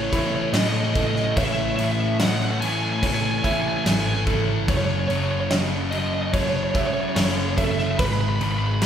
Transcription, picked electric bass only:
0, 0, Header, 1, 2, 480
1, 0, Start_track
1, 0, Tempo, 827586
1, 796, Time_signature, 4, 2, 24, 8
1, 5135, End_track
2, 0, Start_track
2, 0, Title_t, "Picked electric bass"
2, 0, Program_c, 0, 34
2, 308, Note_on_c, 0, 45, 84
2, 769, Note_off_c, 0, 45, 0
2, 792, Note_on_c, 0, 33, 103
2, 1014, Note_off_c, 0, 33, 0
2, 1027, Note_on_c, 0, 33, 101
2, 1969, Note_off_c, 0, 33, 0
2, 2237, Note_on_c, 0, 32, 90
2, 2694, Note_off_c, 0, 32, 0
2, 2716, Note_on_c, 0, 30, 103
2, 2936, Note_off_c, 0, 30, 0
2, 2955, Note_on_c, 0, 30, 97
2, 3893, Note_off_c, 0, 30, 0
2, 4154, Note_on_c, 0, 30, 97
2, 4613, Note_off_c, 0, 30, 0
2, 4634, Note_on_c, 0, 32, 103
2, 4856, Note_off_c, 0, 32, 0
2, 4875, Note_on_c, 0, 32, 97
2, 5135, Note_off_c, 0, 32, 0
2, 5135, End_track
0, 0, End_of_file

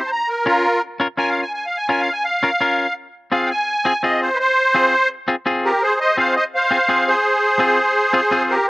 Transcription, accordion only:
0, 0, Header, 1, 2, 480
1, 0, Start_track
1, 0, Key_signature, -4, "minor"
1, 0, Tempo, 356718
1, 152, Time_signature, 4, 2, 24, 8
1, 11693, End_track
2, 0, Start_track
2, 0, Title_t, "Accordion"
2, 0, Program_c, 0, 21
2, 0, Note_on_c, 0, 72, 85
2, 93, Note_on_c, 0, 81, 68
2, 128, Note_off_c, 0, 81, 0
2, 146, Note_off_c, 0, 72, 0
2, 157, Note_on_c, 0, 82, 97
2, 385, Note_on_c, 0, 70, 90
2, 388, Note_off_c, 0, 82, 0
2, 614, Note_off_c, 0, 70, 0
2, 626, Note_on_c, 0, 65, 90
2, 635, Note_on_c, 0, 70, 105
2, 1075, Note_off_c, 0, 65, 0
2, 1099, Note_off_c, 0, 70, 0
2, 1592, Note_on_c, 0, 80, 104
2, 1737, Note_on_c, 0, 77, 92
2, 1747, Note_off_c, 0, 80, 0
2, 1900, Note_off_c, 0, 77, 0
2, 1906, Note_on_c, 0, 80, 76
2, 2049, Note_off_c, 0, 80, 0
2, 2069, Note_on_c, 0, 80, 82
2, 2225, Note_off_c, 0, 80, 0
2, 2231, Note_on_c, 0, 77, 81
2, 2385, Note_on_c, 0, 80, 96
2, 2387, Note_off_c, 0, 77, 0
2, 2533, Note_off_c, 0, 80, 0
2, 2554, Note_on_c, 0, 80, 86
2, 2700, Note_on_c, 0, 77, 104
2, 2708, Note_off_c, 0, 80, 0
2, 2861, Note_off_c, 0, 77, 0
2, 2865, Note_on_c, 0, 80, 94
2, 3020, Note_on_c, 0, 77, 96
2, 3024, Note_off_c, 0, 80, 0
2, 3956, Note_off_c, 0, 77, 0
2, 4476, Note_on_c, 0, 77, 97
2, 4660, Note_on_c, 0, 79, 71
2, 4693, Note_off_c, 0, 79, 0
2, 4706, Note_off_c, 0, 77, 0
2, 4719, Note_on_c, 0, 80, 108
2, 5413, Note_off_c, 0, 80, 0
2, 5430, Note_on_c, 0, 75, 89
2, 5663, Note_off_c, 0, 75, 0
2, 5673, Note_on_c, 0, 72, 93
2, 5854, Note_on_c, 0, 71, 77
2, 5889, Note_off_c, 0, 71, 0
2, 5897, Note_off_c, 0, 72, 0
2, 5917, Note_on_c, 0, 72, 122
2, 6845, Note_off_c, 0, 72, 0
2, 7601, Note_on_c, 0, 67, 76
2, 7601, Note_on_c, 0, 70, 86
2, 7819, Note_off_c, 0, 67, 0
2, 7839, Note_on_c, 0, 68, 81
2, 7841, Note_on_c, 0, 72, 100
2, 7843, Note_off_c, 0, 70, 0
2, 8058, Note_off_c, 0, 68, 0
2, 8063, Note_off_c, 0, 72, 0
2, 8080, Note_on_c, 0, 75, 99
2, 8083, Note_on_c, 0, 72, 73
2, 8299, Note_off_c, 0, 75, 0
2, 8300, Note_off_c, 0, 72, 0
2, 8323, Note_on_c, 0, 77, 95
2, 8327, Note_on_c, 0, 72, 72
2, 8540, Note_off_c, 0, 77, 0
2, 8542, Note_off_c, 0, 72, 0
2, 8563, Note_on_c, 0, 75, 103
2, 8567, Note_on_c, 0, 72, 75
2, 8668, Note_off_c, 0, 75, 0
2, 8671, Note_off_c, 0, 72, 0
2, 8814, Note_on_c, 0, 77, 99
2, 8818, Note_on_c, 0, 72, 76
2, 9475, Note_off_c, 0, 72, 0
2, 9523, Note_on_c, 0, 72, 101
2, 9528, Note_on_c, 0, 68, 79
2, 9543, Note_off_c, 0, 77, 0
2, 11385, Note_off_c, 0, 68, 0
2, 11442, Note_on_c, 0, 70, 92
2, 11445, Note_on_c, 0, 67, 71
2, 11494, Note_off_c, 0, 72, 0
2, 11660, Note_off_c, 0, 70, 0
2, 11661, Note_off_c, 0, 67, 0
2, 11693, End_track
0, 0, End_of_file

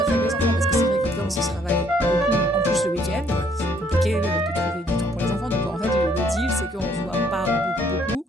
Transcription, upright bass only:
0, 0, Header, 1, 2, 480
1, 0, Start_track
1, 0, Key_signature, -1, "minor"
1, 0, Tempo, 320000
1, 122, Time_signature, 3, 2, 24, 8
1, 12223, End_track
2, 0, Start_track
2, 0, Title_t, "Upright bass"
2, 0, Program_c, 0, 32
2, 110, Note_on_c, 0, 39, 94
2, 498, Note_off_c, 0, 39, 0
2, 589, Note_on_c, 0, 41, 87
2, 1002, Note_off_c, 0, 41, 0
2, 1077, Note_on_c, 0, 39, 86
2, 1486, Note_off_c, 0, 39, 0
2, 1555, Note_on_c, 0, 38, 84
2, 2707, Note_off_c, 0, 38, 0
2, 3000, Note_on_c, 0, 33, 85
2, 4149, Note_off_c, 0, 33, 0
2, 4435, Note_on_c, 0, 38, 76
2, 5587, Note_off_c, 0, 38, 0
2, 5875, Note_on_c, 0, 41, 83
2, 7028, Note_off_c, 0, 41, 0
2, 7306, Note_on_c, 0, 34, 83
2, 8463, Note_off_c, 0, 34, 0
2, 8749, Note_on_c, 0, 38, 82
2, 9906, Note_off_c, 0, 38, 0
2, 10192, Note_on_c, 0, 31, 79
2, 11348, Note_off_c, 0, 31, 0
2, 11646, Note_on_c, 0, 39, 80
2, 12028, Note_off_c, 0, 39, 0
2, 12131, Note_on_c, 0, 36, 72
2, 12223, Note_off_c, 0, 36, 0
2, 12223, End_track
0, 0, End_of_file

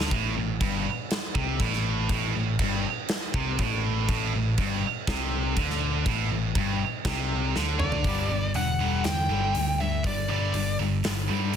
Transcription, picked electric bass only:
0, 0, Header, 1, 2, 480
1, 0, Start_track
1, 0, Tempo, 496278
1, 115, Time_signature, 4, 2, 24, 8
1, 11185, End_track
2, 0, Start_track
2, 0, Title_t, "Picked electric bass"
2, 0, Program_c, 0, 34
2, 109, Note_on_c, 0, 33, 96
2, 335, Note_off_c, 0, 33, 0
2, 361, Note_on_c, 0, 33, 72
2, 581, Note_off_c, 0, 33, 0
2, 589, Note_on_c, 0, 31, 96
2, 815, Note_off_c, 0, 31, 0
2, 1309, Note_on_c, 0, 36, 85
2, 1534, Note_off_c, 0, 36, 0
2, 1548, Note_on_c, 0, 33, 90
2, 1996, Note_off_c, 0, 33, 0
2, 2029, Note_on_c, 0, 33, 87
2, 2254, Note_off_c, 0, 33, 0
2, 2283, Note_on_c, 0, 33, 74
2, 2501, Note_off_c, 0, 33, 0
2, 2510, Note_on_c, 0, 31, 96
2, 2734, Note_off_c, 0, 31, 0
2, 3232, Note_on_c, 0, 36, 89
2, 3455, Note_off_c, 0, 36, 0
2, 3477, Note_on_c, 0, 33, 100
2, 3920, Note_off_c, 0, 33, 0
2, 3957, Note_on_c, 0, 33, 100
2, 4177, Note_off_c, 0, 33, 0
2, 4203, Note_on_c, 0, 33, 79
2, 4420, Note_off_c, 0, 33, 0
2, 4436, Note_on_c, 0, 31, 108
2, 4657, Note_off_c, 0, 31, 0
2, 4910, Note_on_c, 0, 36, 99
2, 5356, Note_off_c, 0, 36, 0
2, 5390, Note_on_c, 0, 38, 97
2, 5836, Note_off_c, 0, 38, 0
2, 5863, Note_on_c, 0, 33, 105
2, 6089, Note_off_c, 0, 33, 0
2, 6114, Note_on_c, 0, 33, 81
2, 6335, Note_off_c, 0, 33, 0
2, 6341, Note_on_c, 0, 31, 92
2, 6568, Note_off_c, 0, 31, 0
2, 6820, Note_on_c, 0, 36, 91
2, 7271, Note_off_c, 0, 36, 0
2, 7313, Note_on_c, 0, 38, 89
2, 7759, Note_off_c, 0, 38, 0
2, 7784, Note_on_c, 0, 31, 94
2, 8002, Note_off_c, 0, 31, 0
2, 8039, Note_on_c, 0, 31, 82
2, 8251, Note_off_c, 0, 31, 0
2, 8269, Note_on_c, 0, 28, 88
2, 8701, Note_off_c, 0, 28, 0
2, 8752, Note_on_c, 0, 40, 85
2, 8968, Note_off_c, 0, 40, 0
2, 8992, Note_on_c, 0, 31, 80
2, 9208, Note_off_c, 0, 31, 0
2, 9243, Note_on_c, 0, 38, 79
2, 9670, Note_off_c, 0, 38, 0
2, 9716, Note_on_c, 0, 31, 88
2, 9931, Note_off_c, 0, 31, 0
2, 9962, Note_on_c, 0, 31, 80
2, 10175, Note_off_c, 0, 31, 0
2, 10195, Note_on_c, 0, 31, 92
2, 10412, Note_off_c, 0, 31, 0
2, 10438, Note_on_c, 0, 31, 78
2, 10653, Note_off_c, 0, 31, 0
2, 10679, Note_on_c, 0, 31, 85
2, 10894, Note_off_c, 0, 31, 0
2, 10918, Note_on_c, 0, 43, 80
2, 11134, Note_off_c, 0, 43, 0
2, 11185, End_track
0, 0, End_of_file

